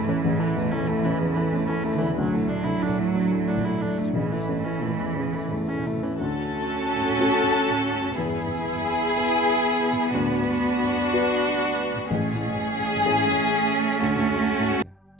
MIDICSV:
0, 0, Header, 1, 6, 480
1, 0, Start_track
1, 0, Key_signature, 3, "major"
1, 0, Tempo, 648649
1, 177, Time_signature, 6, 3, 24, 8
1, 2579, Tempo, 677966
1, 4499, Tempo, 657895
1, 7379, Tempo, 646552
1, 10852, End_track
2, 0, Start_track
2, 0, Title_t, "Violin section"
2, 0, Program_c, 0, 48
2, 4493, Note_on_c, 0, 69, 59
2, 5912, Note_off_c, 0, 69, 0
2, 5949, Note_on_c, 0, 68, 62
2, 7355, Note_off_c, 0, 68, 0
2, 7379, Note_on_c, 0, 66, 57
2, 8802, Note_off_c, 0, 66, 0
2, 8835, Note_on_c, 0, 68, 66
2, 10232, Note_off_c, 0, 68, 0
2, 10269, Note_on_c, 0, 66, 62
2, 10852, Note_off_c, 0, 66, 0
2, 10852, End_track
3, 0, Start_track
3, 0, Title_t, "String section"
3, 0, Program_c, 1, 48
3, 4506, Note_on_c, 1, 73, 48
3, 4514, Note_on_c, 1, 66, 45
3, 4515, Note_on_c, 1, 57, 46
3, 5919, Note_off_c, 1, 73, 0
3, 5923, Note_off_c, 1, 66, 0
3, 5924, Note_off_c, 1, 57, 0
3, 5954, Note_on_c, 1, 68, 44
3, 5958, Note_on_c, 1, 59, 45
3, 5961, Note_on_c, 1, 71, 46
3, 7378, Note_on_c, 1, 66, 48
3, 7386, Note_off_c, 1, 68, 0
3, 8831, Note_off_c, 1, 66, 0
3, 8831, Note_on_c, 1, 68, 48
3, 8838, Note_on_c, 1, 57, 49
3, 8839, Note_off_c, 1, 59, 0
3, 8840, Note_on_c, 1, 73, 47
3, 8841, Note_off_c, 1, 71, 0
3, 10260, Note_off_c, 1, 68, 0
3, 10260, Note_on_c, 1, 66, 50
3, 10852, Note_off_c, 1, 57, 0
3, 10852, Note_off_c, 1, 66, 0
3, 10852, Note_off_c, 1, 73, 0
3, 10852, End_track
4, 0, Start_track
4, 0, Title_t, "Upright piano"
4, 0, Program_c, 2, 0
4, 0, Control_c, 2, 64, 127
4, 0, Note_on_c, 2, 33, 58
4, 0, Note_on_c, 2, 40, 42
4, 0, Note_on_c, 2, 61, 46
4, 0, Note_on_c, 2, 64, 37
4, 0, Note_on_c, 2, 69, 43
4, 64, Note_off_c, 2, 61, 0
4, 64, Note_on_c, 2, 61, 47
4, 182, Note_off_c, 2, 33, 0
4, 182, Note_on_c, 2, 33, 54
4, 191, Control_c, 2, 64, 0
4, 193, Note_off_c, 2, 64, 0
4, 194, Note_off_c, 2, 40, 0
4, 194, Note_off_c, 2, 69, 0
4, 250, Note_off_c, 2, 61, 0
4, 294, Note_off_c, 2, 33, 0
4, 295, Note_on_c, 2, 69, 48
4, 297, Note_on_c, 2, 64, 45
4, 316, Control_c, 2, 64, 127
4, 402, Note_off_c, 2, 69, 0
4, 403, Note_off_c, 2, 64, 0
4, 413, Note_on_c, 2, 40, 45
4, 537, Note_on_c, 2, 64, 41
4, 538, Note_on_c, 2, 69, 46
4, 603, Note_off_c, 2, 40, 0
4, 641, Note_off_c, 2, 64, 0
4, 642, Note_off_c, 2, 69, 0
4, 659, Note_on_c, 2, 64, 42
4, 661, Note_on_c, 2, 69, 47
4, 762, Note_off_c, 2, 64, 0
4, 763, Note_off_c, 2, 69, 0
4, 780, Note_on_c, 2, 61, 42
4, 897, Note_on_c, 2, 40, 48
4, 966, Note_off_c, 2, 61, 0
4, 1012, Note_on_c, 2, 64, 39
4, 1017, Note_on_c, 2, 69, 45
4, 1084, Note_off_c, 2, 40, 0
4, 1118, Note_off_c, 2, 64, 0
4, 1121, Note_off_c, 2, 69, 0
4, 1132, Note_on_c, 2, 61, 41
4, 1250, Note_on_c, 2, 64, 42
4, 1252, Note_on_c, 2, 69, 48
4, 1323, Note_off_c, 2, 61, 0
4, 1358, Note_off_c, 2, 64, 0
4, 1359, Note_off_c, 2, 69, 0
4, 1375, Note_on_c, 2, 64, 42
4, 1376, Note_on_c, 2, 69, 44
4, 1480, Note_off_c, 2, 64, 0
4, 1481, Note_off_c, 2, 69, 0
4, 1487, Note_on_c, 2, 40, 46
4, 1608, Note_off_c, 2, 40, 0
4, 1614, Note_on_c, 2, 38, 55
4, 1621, Control_c, 2, 64, 0
4, 1728, Note_off_c, 2, 38, 0
4, 1732, Note_on_c, 2, 64, 40
4, 1739, Note_on_c, 2, 69, 43
4, 1743, Control_c, 2, 64, 127
4, 1839, Note_off_c, 2, 64, 0
4, 1843, Note_off_c, 2, 69, 0
4, 1859, Note_on_c, 2, 62, 44
4, 1974, Note_on_c, 2, 64, 37
4, 1974, Note_on_c, 2, 69, 39
4, 2048, Note_off_c, 2, 62, 0
4, 2081, Note_off_c, 2, 64, 0
4, 2081, Note_off_c, 2, 69, 0
4, 2092, Note_on_c, 2, 64, 38
4, 2092, Note_on_c, 2, 69, 42
4, 2201, Note_off_c, 2, 64, 0
4, 2201, Note_off_c, 2, 69, 0
4, 2208, Note_on_c, 2, 45, 38
4, 2333, Note_on_c, 2, 62, 40
4, 2406, Note_off_c, 2, 45, 0
4, 2457, Note_on_c, 2, 64, 35
4, 2462, Note_on_c, 2, 69, 38
4, 2530, Note_off_c, 2, 62, 0
4, 2568, Note_off_c, 2, 64, 0
4, 2571, Note_off_c, 2, 69, 0
4, 2579, Note_on_c, 2, 45, 38
4, 2704, Note_on_c, 2, 64, 34
4, 2706, Note_on_c, 2, 69, 38
4, 2769, Note_off_c, 2, 45, 0
4, 2808, Note_off_c, 2, 64, 0
4, 2809, Note_off_c, 2, 69, 0
4, 2818, Note_on_c, 2, 64, 31
4, 2822, Note_on_c, 2, 69, 35
4, 2925, Note_off_c, 2, 64, 0
4, 2927, Note_off_c, 2, 69, 0
4, 2943, Note_on_c, 2, 62, 37
4, 3050, Note_on_c, 2, 33, 46
4, 3059, Note_off_c, 2, 62, 0
4, 3070, Control_c, 2, 64, 0
4, 3169, Note_off_c, 2, 33, 0
4, 3170, Note_on_c, 2, 64, 31
4, 3172, Control_c, 2, 64, 127
4, 3175, Note_on_c, 2, 69, 37
4, 3281, Note_off_c, 2, 64, 0
4, 3284, Note_off_c, 2, 69, 0
4, 3290, Note_on_c, 2, 61, 35
4, 3412, Note_on_c, 2, 64, 30
4, 3416, Note_on_c, 2, 69, 34
4, 3486, Note_off_c, 2, 61, 0
4, 3515, Note_off_c, 2, 64, 0
4, 3521, Note_off_c, 2, 69, 0
4, 3525, Note_on_c, 2, 64, 31
4, 3531, Note_on_c, 2, 69, 35
4, 3639, Note_off_c, 2, 64, 0
4, 3643, Note_off_c, 2, 69, 0
4, 3645, Note_on_c, 2, 40, 32
4, 3768, Note_on_c, 2, 61, 32
4, 3845, Note_off_c, 2, 40, 0
4, 3893, Note_on_c, 2, 64, 27
4, 3894, Note_on_c, 2, 69, 30
4, 3967, Note_off_c, 2, 61, 0
4, 4005, Note_off_c, 2, 64, 0
4, 4005, Note_off_c, 2, 69, 0
4, 4015, Note_on_c, 2, 40, 31
4, 4140, Note_on_c, 2, 64, 34
4, 4140, Note_on_c, 2, 69, 35
4, 4211, Note_off_c, 2, 40, 0
4, 4250, Note_off_c, 2, 64, 0
4, 4250, Note_off_c, 2, 69, 0
4, 4262, Note_on_c, 2, 64, 29
4, 4268, Note_on_c, 2, 69, 34
4, 4371, Note_off_c, 2, 64, 0
4, 4374, Note_off_c, 2, 69, 0
4, 4381, Note_on_c, 2, 61, 34
4, 4500, Note_off_c, 2, 61, 0
4, 4509, Note_on_c, 2, 38, 51
4, 4514, Control_c, 2, 64, 0
4, 4618, Control_c, 2, 64, 127
4, 5210, Note_off_c, 2, 38, 0
4, 5234, Note_on_c, 2, 61, 39
4, 5237, Note_on_c, 2, 66, 39
4, 5238, Note_on_c, 2, 69, 42
4, 5920, Note_off_c, 2, 61, 0
4, 5921, Note_off_c, 2, 66, 0
4, 5922, Note_off_c, 2, 69, 0
4, 5945, Note_on_c, 2, 40, 50
4, 5959, Control_c, 2, 64, 0
4, 6057, Control_c, 2, 64, 127
4, 6640, Note_off_c, 2, 40, 0
4, 6661, Note_on_c, 2, 59, 39
4, 6663, Note_on_c, 2, 64, 37
4, 6665, Note_on_c, 2, 68, 44
4, 7352, Note_off_c, 2, 59, 0
4, 7354, Note_off_c, 2, 64, 0
4, 7355, Note_off_c, 2, 68, 0
4, 7379, Note_on_c, 2, 38, 53
4, 7398, Control_c, 2, 64, 0
4, 7499, Control_c, 2, 64, 127
4, 8086, Note_off_c, 2, 38, 0
4, 8110, Note_on_c, 2, 59, 42
4, 8114, Note_on_c, 2, 66, 42
4, 8117, Note_on_c, 2, 71, 45
4, 8803, Note_off_c, 2, 59, 0
4, 8805, Note_off_c, 2, 66, 0
4, 8807, Note_off_c, 2, 71, 0
4, 8837, Note_on_c, 2, 33, 54
4, 8847, Control_c, 2, 64, 0
4, 8977, Control_c, 2, 64, 127
4, 9529, Note_off_c, 2, 33, 0
4, 9544, Note_on_c, 2, 61, 46
4, 9547, Note_on_c, 2, 64, 42
4, 9549, Note_on_c, 2, 68, 49
4, 10229, Note_off_c, 2, 61, 0
4, 10231, Note_off_c, 2, 64, 0
4, 10232, Note_off_c, 2, 68, 0
4, 10258, Note_on_c, 2, 38, 51
4, 10276, Control_c, 2, 64, 0
4, 10381, Control_c, 2, 64, 127
4, 10852, Note_off_c, 2, 38, 0
4, 10852, End_track
5, 0, Start_track
5, 0, Title_t, "Viola"
5, 0, Program_c, 3, 41
5, 0, Note_on_c, 3, 57, 52
5, 64, Note_on_c, 3, 52, 47
5, 75, Note_off_c, 3, 57, 0
5, 180, Note_off_c, 3, 52, 0
5, 187, Note_on_c, 3, 49, 56
5, 291, Note_on_c, 3, 52, 48
5, 302, Note_off_c, 3, 49, 0
5, 416, Note_on_c, 3, 57, 54
5, 427, Note_off_c, 3, 52, 0
5, 526, Note_on_c, 3, 61, 48
5, 537, Note_off_c, 3, 57, 0
5, 647, Note_on_c, 3, 57, 54
5, 658, Note_off_c, 3, 61, 0
5, 765, Note_on_c, 3, 52, 49
5, 776, Note_off_c, 3, 57, 0
5, 879, Note_on_c, 3, 49, 56
5, 890, Note_off_c, 3, 52, 0
5, 1001, Note_on_c, 3, 52, 49
5, 1012, Note_off_c, 3, 49, 0
5, 1122, Note_on_c, 3, 57, 49
5, 1133, Note_off_c, 3, 52, 0
5, 1240, Note_on_c, 3, 61, 52
5, 1251, Note_off_c, 3, 57, 0
5, 1359, Note_on_c, 3, 57, 53
5, 1370, Note_off_c, 3, 61, 0
5, 1469, Note_on_c, 3, 52, 47
5, 1480, Note_off_c, 3, 57, 0
5, 1595, Note_off_c, 3, 52, 0
5, 1599, Note_on_c, 3, 54, 56
5, 1721, Note_on_c, 3, 57, 49
5, 1732, Note_off_c, 3, 54, 0
5, 1839, Note_on_c, 3, 62, 48
5, 1851, Note_off_c, 3, 57, 0
5, 1952, Note_on_c, 3, 64, 47
5, 1963, Note_off_c, 3, 62, 0
5, 2087, Note_on_c, 3, 62, 45
5, 2099, Note_off_c, 3, 64, 0
5, 2207, Note_on_c, 3, 57, 44
5, 2218, Note_off_c, 3, 62, 0
5, 2324, Note_on_c, 3, 54, 50
5, 2335, Note_off_c, 3, 57, 0
5, 2446, Note_on_c, 3, 57, 43
5, 2457, Note_off_c, 3, 54, 0
5, 2573, Note_on_c, 3, 62, 41
5, 2584, Note_off_c, 3, 57, 0
5, 2692, Note_on_c, 3, 64, 44
5, 2702, Note_off_c, 3, 62, 0
5, 2810, Note_on_c, 3, 62, 43
5, 2821, Note_off_c, 3, 64, 0
5, 2932, Note_on_c, 3, 57, 38
5, 2942, Note_off_c, 3, 62, 0
5, 3048, Note_off_c, 3, 57, 0
5, 3053, Note_on_c, 3, 49, 44
5, 3166, Note_on_c, 3, 52, 37
5, 3177, Note_off_c, 3, 49, 0
5, 3288, Note_on_c, 3, 57, 42
5, 3298, Note_off_c, 3, 52, 0
5, 3399, Note_on_c, 3, 61, 39
5, 3409, Note_off_c, 3, 57, 0
5, 3523, Note_on_c, 3, 57, 38
5, 3533, Note_off_c, 3, 61, 0
5, 3645, Note_on_c, 3, 52, 36
5, 3656, Note_off_c, 3, 57, 0
5, 3764, Note_on_c, 3, 49, 41
5, 3775, Note_off_c, 3, 52, 0
5, 3883, Note_on_c, 3, 52, 39
5, 3894, Note_off_c, 3, 49, 0
5, 4013, Note_on_c, 3, 57, 37
5, 4023, Note_off_c, 3, 52, 0
5, 4135, Note_on_c, 3, 61, 40
5, 4146, Note_off_c, 3, 57, 0
5, 4261, Note_on_c, 3, 57, 40
5, 4271, Note_off_c, 3, 61, 0
5, 4380, Note_on_c, 3, 52, 36
5, 4391, Note_off_c, 3, 57, 0
5, 4495, Note_off_c, 3, 52, 0
5, 4499, Note_on_c, 3, 66, 59
5, 5916, Note_off_c, 3, 66, 0
5, 5939, Note_on_c, 3, 64, 60
5, 7350, Note_off_c, 3, 64, 0
5, 7376, Note_on_c, 3, 62, 64
5, 8800, Note_off_c, 3, 62, 0
5, 8830, Note_on_c, 3, 61, 68
5, 10852, Note_off_c, 3, 61, 0
5, 10852, End_track
6, 0, Start_track
6, 0, Title_t, "Cello"
6, 0, Program_c, 4, 42
6, 0, Note_on_c, 4, 52, 59
6, 1618, Note_on_c, 4, 54, 58
6, 1629, Note_off_c, 4, 52, 0
6, 3047, Note_on_c, 4, 52, 47
6, 3058, Note_off_c, 4, 54, 0
6, 4353, Note_off_c, 4, 52, 0
6, 4508, Note_on_c, 4, 61, 57
6, 5920, Note_off_c, 4, 61, 0
6, 5944, Note_on_c, 4, 59, 61
6, 8803, Note_off_c, 4, 59, 0
6, 8839, Note_on_c, 4, 57, 70
6, 10852, Note_off_c, 4, 57, 0
6, 10852, End_track
0, 0, End_of_file